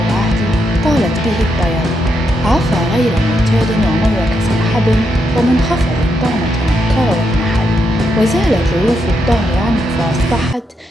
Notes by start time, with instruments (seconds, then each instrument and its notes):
Already playing: distorted electric guitar A2 E3 A3
0.09 picked electric bass A1, snare, crash
0.29 picked electric bass G1, distorted electric guitar A2 E3 A3, kick
0.53 picked electric bass A1, kick, crash
0.75 picked electric bass G1, kick
0.95 picked electric bass D#2, distorted electric guitar A2 E3 A3, snare, crash
1.17 distorted electric guitar A2 E3 A3
1.39 picked electric bass E1, distorted electric guitar E2 B2 E3, kick, crash
1.63 picked electric bass D2, kick
1.84 picked electric bass E2, snare, crash
2.05 picked electric bass E1, distorted electric guitar E2 B2 E3, kick
2.28 picked electric bass E1, kick, crash
2.51 picked electric bass D2, kick
2.71 picked electric bass E1, distorted electric guitar E2 B2 E3, snare, crash
2.93 picked electric bass G#1, distorted electric guitar E2 B2 E3
3.16 picked electric bass A1, distorted electric guitar A2 E3 A3, kick, crash
3.39 picked electric bass A1, kick
3.60 picked electric bass A1, snare, crash
3.81 picked electric bass G1, distorted electric guitar A2 E3 A3, kick
4.05 picked electric bass A1, kick, crash
4.27 picked electric bass G1, kick
4.48 picked electric bass A1, distorted electric guitar A2 E3 A3, snare, crash
4.69 distorted electric guitar A2 E3 A3
4.91 picked electric bass E1, distorted electric guitar E2 B2 E3, kick, crash
5.15 picked electric bass D2, kick
5.28 snare
5.37 picked electric bass E2, snare, crash
5.58 picked electric bass E1, distorted electric guitar E2 B2 E3, kick
5.81 picked electric bass E1, kick, crash
6.03 picked electric bass D2, kick
6.24 picked electric bass E1, distorted electric guitar E2 B2 E3, snare, crash
6.46 picked electric bass B1, distorted electric guitar E2 B2 E3
6.67 picked electric bass A1, distorted electric guitar A2 E3 A3, kick, crash
6.90 picked electric bass A1, kick
7.11 picked electric bass A1, snare, crash
7.34 picked electric bass G1, distorted electric guitar A2 E3 A3, kick
7.55 picked electric bass A1, kick, crash
7.77 picked electric bass G1, kick
7.99 picked electric bass D2, distorted electric guitar A2 E3 A3, snare, crash
8.21 distorted electric guitar A2 E3 A3
8.42 picked electric bass E1, distorted electric guitar E2 B2 E3, kick, crash
8.66 picked electric bass D2, kick
8.86 picked electric bass E2, snare, crash
9.08 picked electric bass E1, distorted electric guitar E2 B2 E3, kick
9.32 picked electric bass E1, kick, crash
9.54 picked electric bass D2, kick
9.74 picked electric bass E1, distorted electric guitar E2 B2 E3, snare
9.96 picked electric bass D2, distorted electric guitar E2 B2 E3, snare
10.11 snare
10.18 picked electric bass E1, distorted electric guitar E2 B2 E3, kick, crash
10.39 picked electric bass E1, distorted electric guitar E2 B2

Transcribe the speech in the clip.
العهد طالت به الطيل. عفى غير مرتاد ومر كسرحب ومنخفض طام تنكر واضمحل وزالت ظروف الدهر عنه فأصبحت